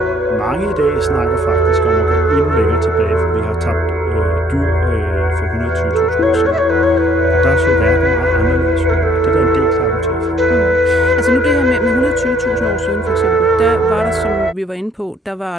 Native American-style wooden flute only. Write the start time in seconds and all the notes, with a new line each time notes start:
Already playing: B4
0.76 A4
5.94 A4
6.09 B4
6.23 C#5
6.35 A4
6.46 C#5
6.53 E5
6.58 C#5
6.70 B4
6.83 C#5
6.98 B4
8.89 A4
8.94 B4
9.03 A4
10.38 B4
13.07 A4
13.98 E5